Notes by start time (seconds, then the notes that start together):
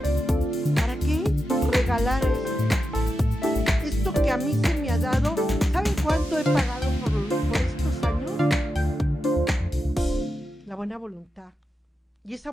Already playing: D3 A3 C4 D4 F4 A4
0.03 C#2 D5, open hi-hat, shaker
0.17 shaker
0.29 D2 C4 D4 F4 A4, kick, closed hi-hat, shaker
0.41 shaker
0.53 open hi-hat, shaker
0.65 D3, shaker
0.77 kick, snare, clap, closed hi-hat, shaker
0.89 shaker
1.01 D2, open hi-hat, shaker
1.13 shaker
1.26 D3, kick, closed hi-hat, shaker
1.38 shaker
1.50 C4 D4 F4 A4, open hi-hat, shaker
1.62 D2, shaker
1.74 kick, snare, clap, closed hi-hat, shaker
1.86 F2, shaker
1.98 G1, open hi-hat, shaker
2.10 G#1, shaker
2.21 A1 G3 D4 E4 G4 A4 C5, kick, closed hi-hat, shaker
2.35 shaker
2.45 C5, open hi-hat, shaker
2.59 A2, shaker
2.71 kick, snare, clap, closed hi-hat, shaker
2.83 shaker
2.93 A1 A4, open hi-hat, shaker
3.07 shaker
3.19 A2, kick, closed hi-hat, shaker
3.31 shaker
3.42 D4 E4 G4 A4 E5, open hi-hat, shaker
3.55 A1, shaker
3.67 A1, kick, snare, clap, closed hi-hat, shaker
3.80 shaker
3.92 G#1, open hi-hat, shaker
4.04 shaker
4.14 A1 D4 E4 G4 C5 D5, kick, closed hi-hat, shaker
4.28 shaker
4.40 open hi-hat, shaker
4.52 A2, shaker
4.64 kick, snare, clap, closed hi-hat, shaker
4.76 shaker
4.88 E2, open hi-hat, shaker
5.00 shaker
5.13 A2, kick, snare, closed hi-hat, shaker
5.25 snare, shaker
5.37 D4 E4 G4 A4, open hi-hat, shaker
5.49 A1, snare, shaker
5.61 kick, snare, closed hi-hat, shaker
5.73 C2, shaker
5.85 C2, snare, open hi-hat, shaker
5.97 C#2, snare, shaker
6.09 D2 D3 A3 C4 D4 F4 C5 D5, kick, closed hi-hat, downlifter
6.34 open hi-hat
6.45 D3 D4 F4 C5 F5
6.58 kick, snare, clap, closed hi-hat
6.82 D2 G5, open hi-hat
7.06 D3, kick, closed hi-hat
7.30 D4 F4 C5, open hi-hat
7.43 D2
7.54 F2, kick, snare, clap, closed hi-hat
7.79 C#2, open hi-hat
8.03 D2 D4 F4 C5 D5, kick, closed hi-hat
8.27 open hi-hat
8.39 D3 D4 F4 D5 F5
8.51 kick, snare, clap, closed hi-hat
8.76 D2 G5, open hi-hat
9.00 D3, kick, closed hi-hat
9.24 D4 F4 C5, open hi-hat
9.36 D2
9.48 kick, snare, clap, closed hi-hat
9.60 F2
9.72 C2, open hi-hat
9.84 C#2
9.97 D1 D3 A3 C4 D4 F4 C5 F5, kick, crash